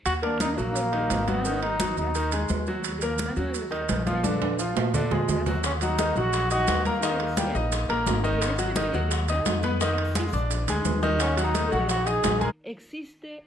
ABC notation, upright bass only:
X:1
M:4/4
L:1/8
Q:1/4=172
K:Ebm
V:1 name="Upright bass" clef=bass
E,,3 B,,,3 A,,,2- | A,,,3 E,,3 E,,2- | E,,3 E,,3 B,,,2- | B,,,3 B,,3 E,,2- |
E,,3 B,,,3 E,,2- | E,,3 B,,,2 B,,, A,,,2- | A,,,3 E,,3 F,,2- | F,,3 B,,,2 =D,, E,,2- |
E,,3 B,,,3 B,,,2 |]